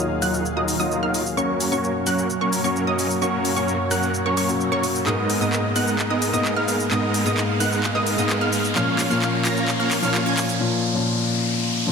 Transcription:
Already playing: D#2 D#3 F#3 A#3 D#4 F4 G#4 F5, riser
0.22 F#3 D#4 F4 A#4 F#5 F#6, open hi-hat, shaker
0.34 shaker
0.45 shaker
0.56 F#3 D#4 F4 A#4 D#5 D#6
0.68 open hi-hat, shaker
0.78 F#3 A#3 D#4 F4 A#4 D#5 D#6, shaker
0.92 shaker
1.03 F#3 D#4 F4 A#4 F5 F6
1.14 open hi-hat, shaker
1.26 shaker
1.37 F#2 F#3 A#3 C#4 F#4 A#4 C#5 C#6, shaker
1.61 open hi-hat, shaker
1.71 F#3 A#3 C#4 F#4 A#4 C#5 C#6, shaker
1.84 shaker
2.07 F#3 A#3 C#4 A#4 F#5 F#6, open hi-hat, shaker
2.18 shaker
2.30 shaker
2.41 F#3 A#3 C#4 A#4 C#5 C#6
2.53 open hi-hat, shaker
2.63 F#3 A#3 C#4 F#4 A#4 C#5 C#6, shaker
2.76 shaker
2.87 F#3 A#3 C#4 A#4 D#5 D#6
2.99 open hi-hat, shaker
3.11 shaker
3.21 F#3 A#3 C#4 F#4 A#4 C#5 C#6, shaker
3.45 open hi-hat, shaker
3.55 F#3 A#3 C#4 F#4 A#4 C#5 C#6, shaker
3.68 shaker
3.91 F#3 A#3 C#4 A#4 F#5 F#6, open hi-hat, shaker
4.03 shaker
4.14 shaker
4.26 F#3 A#3 C#4 A#4 C#5 C#6
4.37 F#3 A#3 C#4 A#4 C#5 C#6, open hi-hat, shaker
4.48 F#3 A#3 C#4 F#4, shaker
4.61 shaker
4.72 F#3 A#3 C#4 A#4 C#5 C#6
4.83 open hi-hat, shaker
4.95 shaker
5.06 G#2 G#3 B3 D#4 A#4 D#5 D#6, clap, shaker
5.30 open hi-hat, shaker
5.40 G#2 G#3 A#3 B3 D#4 A#4 D#5 D#6, shaker
5.53 clap, shaker
5.76 G#3 B3 D#4 A#4 F#5 F#6, open hi-hat, shaker
5.88 shaker
5.99 clap, shaker
6.10 G#3 B3 D#4 A#4 D#5 D#6
6.22 open hi-hat, shaker
6.32 G#2 G#3 A#3 B3 D#4 A#4 D#5 D#6, shaker
6.45 clap, shaker
6.56 G#3 B3 D#4 A#4 F5 F6
6.68 open hi-hat, shaker
6.80 shaker
6.91 G#2 G#3 B3 D#4 A#4 D#5 F5 D#6, clap, shaker
7.14 open hi-hat, shaker
7.25 G#2 G#3 A#3 B3 D#4 A#4 D#5 D#6, shaker
7.37 clap, shaker
7.60 G#3 B3 D#4 A#4 F#5 F#6, open hi-hat, shaker
7.72 shaker
7.84 clap, shaker
7.95 G#3 B3 D#4 A#4 D#5 D#6
8.07 open hi-hat, shaker
8.17 G#2 G#3 A#3 B3 D#4 A#4 D#5 D#6, shaker
8.30 clap, shaker
8.41 G#3 B3 D#4 A#4 F5 F6
8.53 open hi-hat, shaker
8.64 shaker
8.75 A#2 F3 A#3 C#4 F4 A#4 C#5 F5 F6, clap, shaker
8.99 clap, open hi-hat, shaker
9.09 A#2 F3 A#3 C#4 F4 C#5 F5 F6, shaker
9.22 clap, shaker
9.45 A#3 C#4 F4 C#5 A#5 A#6, clap, open hi-hat, shaker
9.57 shaker
9.68 clap, shaker
9.80 A#3 C#4 F4 C#5 F5 F6
9.91 clap, open hi-hat, shaker
10.02 A#2 F3 A#3 C#4 F4 C#5 F5 F6, shaker
10.14 clap, shaker
10.26 A#3 C#4 F4 C#5 G#5 G#6
10.37 clap, open hi-hat, shaker
10.49 shaker
10.60 A#2 F3 A#3 C#4 F4
10.94 A#2 F3 A#3 C#4 F4
11.86 A#2 F3 A#3 C#4 F4

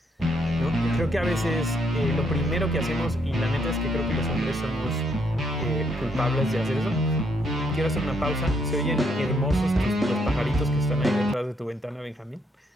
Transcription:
0.20 E1 E2
0.71 A#1 A#2
0.97 E1 E2
1.23 A1 A2
1.49 A#1 A#2
2.02 E1 E2
2.26 E1 E2
2.80 A#1 A#2
3.05 E1 E2
3.31 A1 A2
3.56 A#1 A#2
4.07 E1 E2
4.32 A1 A2
4.83 D#2 D#3
5.10 A1 A2
5.37 D2 D3
5.62 D#2 D#3
5.87 G1 G2
6.14 C2 C3
6.41 A1 A2
6.92 D#2 D#3
7.19 A1 A2
7.44 D2 D3
7.69 D#2 D#3
7.95 G1 G2
8.22 C2 C3
8.47 D2 D3, kick, open hi-hat
8.98 G#2 G#3, snare, open hi-hat
9.24 D2 D3
9.50 F#2 F#3, kick, open hi-hat
9.76 G#2 G#3, kick
10.02 snare, open hi-hat
10.27 D2 D3, kick
10.53 D2 D3, kick, open hi-hat
11.02 G#2, snare, open hi-hat
11.06 G#3
11.28 D2

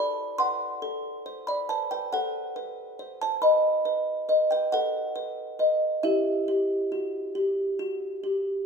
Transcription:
Already playing: E4 A4 B4 D5 B5
0.38 B4 F#5 C6
0.82 A4
1.26 C5
1.47 D5 B5
1.69 B4 C5 A5
1.91 B4 G5
2.13 A4 C5 F#5
2.56 B4
2.99 C5
3.21 C5 A5
3.42 B4 D#5 B5
3.85 B4
4.29 B4 D#5
4.51 B4 G5
4.72 A4 B4 F#5
5.16 B4
5.59 B4 D#5
6.03 E4 G4 E5
6.48 G4
6.92 F#4
7.35 G4
7.79 F#4
8.24 G4

